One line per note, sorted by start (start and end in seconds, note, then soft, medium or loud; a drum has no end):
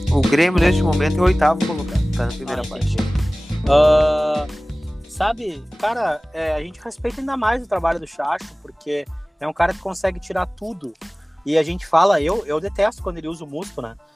0.00 0.52 G3 medium
0.00 0.53 D4 medium
0.00 0.54 E4 medium
0.00 0.55 B4 medium
0.07 0.22 E1 medium
0.07 closed hi-hat soft
0.07 tambourine soft
0.23 snare loud
0.23 closed hi-hat medium
0.23 tambourine medium
0.41 closed hi-hat medium
0.55 1.19 F#1 medium
0.55 3.27 F#3 medium
0.55 3.28 D4 medium
0.55 3.29 E4 medium
0.55 kick medium
0.55 open hi-hat medium
0.55 tambourine soft
0.61 3.29 A#4 medium
0.75 closed hi-hat medium
0.75 tambourine soft
0.92 closed hi-hat medium
0.92 tambourine soft
1.10 closed hi-hat soft
1.27 kick medium
1.27 closed hi-hat medium
1.27 tambourine soft
1.45 closed hi-hat soft
1.60 snare loud
1.60 closed hi-hat loud
1.60 tambourine medium
1.78 closed hi-hat soft
1.95 2.26 A1 medium
1.95 kick medium
1.95 closed hi-hat medium
1.95 tambourine soft
2.13 closed hi-hat soft
2.13 tambourine soft
2.29 closed hi-hat medium
2.29 tambourine soft
2.47 closed hi-hat soft
2.64 muted fingered electric bass stroke soft
2.64 closed hi-hat medium
2.64 tambourine soft
2.81 2.96 G1 medium
2.81 closed hi-hat soft
2.98 snare loud
2.98 closed hi-hat medium
2.98 tambourine medium
3.15 kick medium
3.15 closed hi-hat soft
3.32 open hi-hat medium
3.32 tambourine medium
3.49 3.65 A1 medium
3.49 snare soft
3.49 closed hi-hat medium
3.49 tambourine soft
3.64 6.35 A3 medium
3.64 6.36 D4 medium
3.64 6.37 F#4 medium
3.64 kick medium
3.64 closed hi-hat medium
3.64 tambourine soft
3.69 6.38 B4 medium
3.84 closed hi-hat soft
4.01 kick medium
4.01 closed hi-hat medium
4.01 tambourine soft
4.18 closed hi-hat soft
4.34 snare loud
4.34 closed hi-hat medium
4.34 tambourine medium
4.53 closed hi-hat soft
4.69 5.00 D2 medium
4.69 kick medium
4.69 closed hi-hat medium
4.69 tambourine soft
4.87 closed hi-hat soft
4.87 tambourine soft
5.04 closed hi-hat medium
5.04 tambourine soft
5.21 closed hi-hat soft
5.21 tambourine soft
5.37 muted fingered electric bass stroke soft
5.37 closed hi-hat medium
5.37 tambourine soft
5.55 5.70 B1 medium
5.55 closed hi-hat soft
5.71 5.88 F#5 medium
5.71 snare loud
5.71 closed hi-hat medium
5.71 tambourine medium
5.89 6.22 E5 medium
5.89 closed hi-hat medium
6.06 open hi-hat medium
6.06 tambourine medium
6.23 6.56 D5 medium
6.23 kick medium
6.23 closed hi-hat soft
6.23 tambourine soft
6.38 6.71 G1 loud
6.38 9.09 A3 medium
6.38 9.10 E4 medium
6.38 9.11 G4 medium
6.38 kick medium
6.38 closed hi-hat medium
6.38 tambourine soft
6.44 8.44 B4 medium
6.58 closed hi-hat medium
6.75 kick medium
6.75 closed hi-hat medium
6.75 tambourine soft
6.93 closed hi-hat soft
7.09 snare loud
7.09 closed hi-hat medium
7.09 tambourine medium
7.27 closed hi-hat soft
7.43 7.74 B1 medium
7.43 kick medium
7.43 closed hi-hat medium
7.43 tambourine soft
7.61 closed hi-hat soft
7.61 tambourine soft
7.78 kick loud
7.78 snare medium
7.78 tambourine soft
7.96 snare soft
8.12 8.44 E5 medium
8.12 muted fingered electric bass stroke soft
8.12 snare medium
8.12 tambourine soft
8.29 8.48 A1 medium
8.29 snare medium
8.29 tambourine soft
8.46 8.77 G1 medium
8.46 8.78 D5 medium
8.46 8.62 G5 medium
8.46 snare medium
8.46 tambourine medium
8.63 9.11 A5 medium
8.63 snare medium
8.80 8.97 E5 medium
8.80 snare medium
8.80 tambourine medium
8.97 9.13 F#1 medium
8.97 9.30 B4 medium
8.97 snare medium